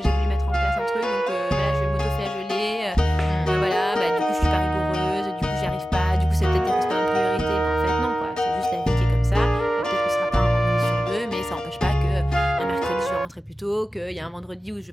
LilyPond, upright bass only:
\new Staff \with { instrumentName = "Upright bass" } { \clef bass \time 3/4 \key ees \minor \tempo 4 = 122 des,2 r4 | des,2 r4 | ees,2 r4 | ees,2 des,8 ees,8 |
ees,2 r4 | ees,2 r4 | bes,,2 r4 | bes,,2 r4 |
des,2 r4 | }